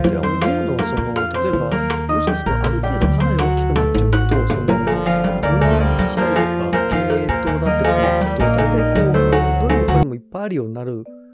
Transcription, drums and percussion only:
0.04 high bongo soft
0.04 low bongo medium
0.04 high conga medium
0.04 high timbale medium
0.04 low timbale medium
0.23 high conga medium
0.23 high timbale medium
0.42 high bongo medium
0.42 high conga soft
0.42 high timbale medium
0.60 high bongo soft
0.60 high conga soft
0.79 high bongo medium
0.79 high conga medium
0.79 high timbale medium
0.97 high bongo soft
0.97 high conga soft
0.97 high timbale medium
1.16 high bongo medium
1.16 high conga soft
1.34 high bongo soft
1.34 high conga soft
1.34 high timbale medium
1.53 high bongo soft
1.53 low bongo medium
1.53 high conga soft
1.72 high conga medium
1.72 high timbale medium
1.90 high bongo medium
1.90 high timbale medium
2.09 high bongo soft
2.09 high conga soft
2.27 high bongo medium
2.27 high conga loud
2.27 high timbale medium
2.46 high bongo soft
2.46 high conga soft
2.64 high bongo medium
2.64 high conga soft
2.64 low conga medium
2.64 high timbale medium
2.83 high bongo soft
2.83 high conga soft
3.01 high bongo soft
3.01 low bongo medium
3.01 high conga medium
3.01 high timbale medium
3.01 low timbale medium
3.20 high conga medium
3.20 high timbale medium
3.39 high bongo medium
3.39 high conga soft
3.39 high timbale medium
3.57 high bongo soft
3.57 high conga soft
3.75 high bongo medium
3.75 high conga medium
3.75 high timbale medium
3.94 high bongo soft
3.94 high conga soft
3.94 high timbale medium
4.13 high bongo medium
4.13 high conga soft
4.13 high timbale medium
4.31 high bongo loud
4.31 high conga soft
4.31 high timbale medium
4.50 high bongo medium
4.50 high conga soft
4.50 low timbale medium
4.68 low bongo loud
4.68 high conga medium
4.68 low timbale loud
4.87 cowbell loud
4.87 high conga soft
4.87 low agogo medium
5.06 high conga soft
5.06 low agogo medium
5.24 cowbell medium
5.24 high conga loud
5.43 cowbell medium
5.43 high conga soft
5.43 low agogo medium
5.61 cowbell loud
5.61 high conga soft
5.61 low conga medium
5.61 low agogo loud
5.80 high conga soft
5.98 cowbell medium
5.98 high conga medium
5.98 low agogo medium
6.17 cowbell medium
6.17 high conga medium
6.36 cowbell loud
6.36 high conga soft
6.36 low agogo loud
6.54 high conga soft
6.73 cowbell medium
6.73 high conga medium
6.73 low agogo loud
6.91 cowbell medium
6.91 high conga soft
6.91 low agogo medium
7.10 cowbell loud
7.10 high conga soft
7.28 high conga soft
7.28 low agogo loud
7.47 cowbell medium
7.47 high conga soft
7.47 low agogo medium
7.65 high conga medium
7.85 cowbell loud
7.85 low agogo loud
8.03 high conga soft
8.03 low agogo medium
8.21 cowbell medium
8.21 high conga loud
8.40 cowbell medium
8.40 high conga soft
8.40 low agogo medium
8.58 cowbell loud
8.58 high conga soft
8.58 low conga medium
8.58 low agogo loud
8.77 high conga soft
8.95 cowbell medium
8.95 high conga medium
8.95 low timbale medium
8.95 low agogo medium
9.14 cowbell medium
9.14 high conga medium
9.32 cowbell loud
9.32 high timbale medium
9.32 low agogo loud
9.50 high conga soft
9.69 cowbell medium
9.69 high conga medium
9.69 high timbale loud
9.69 low agogo loud
9.87 cowbell medium
9.87 high conga soft
9.87 low agogo medium

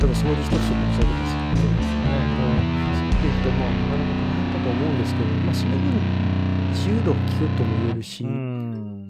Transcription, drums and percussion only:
0.01 kick loud
0.01 open hi-hat medium
0.50 snare loud
0.50 open hi-hat medium
1.02 kick loud
1.02 open hi-hat medium
1.55 snare medium
1.81 snare medium
2.06 high tom medium
2.32 high tom medium
2.59 mid tom medium
2.86 mid tom medium
3.12 kick loud
3.12 crash medium

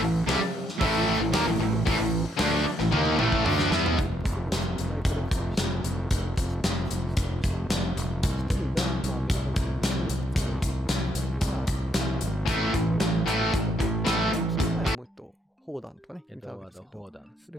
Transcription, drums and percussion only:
0.29 snare loud
0.29 open hi-hat medium
0.69 snare soft
0.81 kick loud
0.81 open hi-hat medium
1.33 snare loud
1.33 open hi-hat medium
1.87 kick loud
1.87 open hi-hat medium
2.39 snare loud
2.39 open hi-hat medium
2.79 snare soft
2.92 high tom medium
3.05 high tom medium
3.19 mid tom medium
3.32 kick medium
3.46 mid tom medium
3.59 snare medium
3.72 snare medium
3.86 floor tom medium
3.99 kick loud
3.99 closed hi-hat medium
4.25 kick medium
4.25 closed hi-hat soft
4.52 snare medium
4.52 closed hi-hat medium
4.78 closed hi-hat medium
5.05 kick loud
5.05 closed hi-hat medium
5.31 kick medium
5.31 closed hi-hat medium
5.57 snare loud
5.57 closed hi-hat medium
5.84 closed hi-hat medium
6.11 kick loud
6.11 closed hi-hat medium
6.37 kick medium
6.37 closed hi-hat medium
6.64 snare loud
6.64 closed hi-hat medium
6.91 closed hi-hat medium
7.17 kick loud
7.17 closed hi-hat medium
7.44 kick medium
7.44 closed hi-hat medium
7.70 snare loud
7.70 closed hi-hat medium
7.97 closed hi-hat medium
8.23 kick loud
8.23 closed hi-hat medium
8.50 kick medium
8.50 closed hi-hat medium
8.77 snare loud
8.77 closed hi-hat medium
9.04 closed hi-hat medium
9.30 kick loud
9.30 closed hi-hat medium
9.56 kick medium
9.56 closed hi-hat medium
9.83 snare loud
9.83 closed hi-hat medium
10.09 closed hi-hat medium
10.36 kick loud
10.36 closed hi-hat medium
10.62 kick medium
10.62 closed hi-hat medium
10.89 snare loud
10.89 closed hi-hat medium
11.15 closed hi-hat medium
11.41 kick loud
11.41 closed hi-hat medium
11.67 kick medium
11.67 closed hi-hat medium
11.94 snare loud
11.94 closed hi-hat medium
12.21 closed hi-hat medium
12.48 kick loud
12.48 closed hi-hat medium
12.74 kick medium
12.74 closed hi-hat medium
13.00 snare loud
13.00 closed hi-hat medium
13.28 closed hi-hat medium
13.54 kick loud
13.54 closed hi-hat medium
13.80 kick medium
13.80 closed hi-hat medium
14.06 snare loud
14.06 closed hi-hat medium
14.33 closed hi-hat medium
14.60 kick medium
14.60 closed hi-hat medium
14.86 kick medium
14.86 closed hi-hat medium

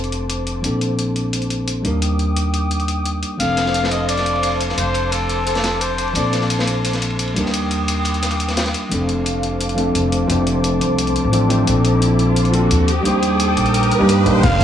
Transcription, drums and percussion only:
0.04 closed hi-hat soft
0.12 closed hi-hat medium
0.30 closed hi-hat medium
0.47 closed hi-hat medium
0.64 closed hi-hat medium
0.81 closed hi-hat medium
0.99 closed hi-hat medium
1.16 closed hi-hat medium
1.33 closed hi-hat medium
1.42 closed hi-hat soft
1.50 closed hi-hat medium
1.68 closed hi-hat medium
1.85 closed hi-hat medium
2.02 closed hi-hat medium
2.19 closed hi-hat medium
2.37 closed hi-hat medium
2.54 closed hi-hat medium
2.71 closed hi-hat medium
2.80 closed hi-hat soft
2.88 closed hi-hat medium
3.06 closed hi-hat medium
3.23 closed hi-hat medium
3.40 closed hi-hat medium
3.40 ride medium
3.57 snare soft
3.57 closed hi-hat medium
3.57 ride medium
3.66 snare soft
3.74 closed hi-hat medium
3.74 ride medium
3.84 snare soft
3.91 closed hi-hat medium
3.91 ride medium
4.09 closed hi-hat medium
4.09 ride medium
4.18 snare soft
4.18 closed hi-hat soft
4.26 closed hi-hat medium
4.26 ride medium
4.35 ride soft
4.43 closed hi-hat medium
4.43 ride medium
4.52 ride soft
4.61 closed hi-hat medium
4.61 ride medium
4.69 snare soft
4.78 closed hi-hat medium
4.78 ride medium
4.94 closed hi-hat medium
4.94 ride medium
5.12 closed hi-hat medium
5.12 ride medium
5.29 closed hi-hat medium
5.29 ride medium
5.47 closed hi-hat medium
5.47 ride medium
5.55 snare medium
5.55 closed hi-hat soft
5.64 snare medium
5.64 closed hi-hat medium
5.64 ride medium
5.72 ride soft
5.81 closed hi-hat medium
5.81 ride medium
5.98 closed hi-hat medium
5.98 ride medium
6.08 ride soft
6.15 closed hi-hat medium
6.15 ride medium
6.33 snare soft
6.33 closed hi-hat medium
6.33 ride medium
6.41 snare soft
6.50 closed hi-hat medium
6.50 ride medium
6.59 snare medium
6.67 closed hi-hat medium
6.67 ride medium
6.85 closed hi-hat medium
6.85 ride medium
6.93 snare soft
6.93 closed hi-hat soft
7.02 closed hi-hat medium
7.02 ride medium
7.10 ride soft
7.19 closed hi-hat medium
7.19 ride medium
7.28 ride soft
7.36 closed hi-hat medium
7.36 ride medium
7.46 snare soft
7.54 closed hi-hat medium
7.54 ride medium
7.71 closed hi-hat medium
7.71 ride medium
7.88 closed hi-hat medium
7.88 ride medium
8.05 closed hi-hat medium
8.05 ride medium
8.14 closed hi-hat soft
8.23 snare soft
8.23 closed hi-hat medium
8.23 ride medium
8.30 closed hi-hat soft
8.30 ride medium
8.40 closed hi-hat medium
8.48 snare soft
8.48 closed hi-hat soft
8.48 ride medium
8.57 snare medium
8.57 closed hi-hat medium
8.57 ride medium
8.66 snare soft
8.66 closed hi-hat soft
8.74 closed hi-hat medium
8.74 ride medium
8.92 closed hi-hat loud
9.09 closed hi-hat medium
9.26 closed hi-hat medium
9.43 closed hi-hat medium
9.61 closed hi-hat medium
9.69 closed hi-hat soft
9.78 closed hi-hat medium
9.95 closed hi-hat medium
10.12 closed hi-hat medium
10.30 closed hi-hat medium
10.47 closed hi-hat medium
10.64 closed hi-hat medium
10.81 closed hi-hat medium
10.98 closed hi-hat medium
11.07 closed hi-hat soft
11.16 closed hi-hat medium
11.33 closed hi-hat medium
11.50 closed hi-hat medium
11.67 closed hi-hat medium
11.85 closed hi-hat medium
12.02 closed hi-hat medium
12.19 closed hi-hat medium
12.36 closed hi-hat medium
12.45 closed hi-hat soft
12.54 closed hi-hat medium
12.71 closed hi-hat medium
12.88 closed hi-hat medium
13.05 closed hi-hat medium
13.23 closed hi-hat medium
13.40 closed hi-hat medium
13.57 closed hi-hat medium
13.66 closed hi-hat soft
13.74 closed hi-hat medium
13.83 closed hi-hat soft
13.92 closed hi-hat medium
14.09 closed hi-hat medium
14.26 closed hi-hat medium
14.43 kick loud
14.43 closed hi-hat loud
14.43 ride medium
14.43 crash loud
14.60 ride medium

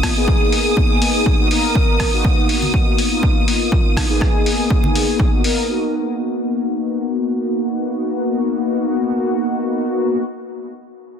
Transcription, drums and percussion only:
0.03 kick medium
0.03 cross-stick medium
0.03 open hi-hat loud
0.28 kick loud
0.52 open hi-hat medium
0.77 kick loud
1.02 open hi-hat loud
1.26 kick loud
1.51 open hi-hat medium
1.75 kick loud
2.00 kick medium
2.00 cross-stick medium
2.00 open hi-hat medium
2.25 kick loud
2.49 open hi-hat medium
2.62 high conga medium
2.74 kick loud
2.98 open hi-hat medium
3.23 kick loud
3.48 open hi-hat medium
3.72 kick loud
3.97 kick medium
3.97 cross-stick medium
3.97 open hi-hat medium
4.21 kick loud
4.21 cross-stick medium
4.46 open hi-hat medium
4.70 kick loud
4.84 high conga medium
4.95 open hi-hat medium
5.20 kick loud
5.44 open hi-hat medium

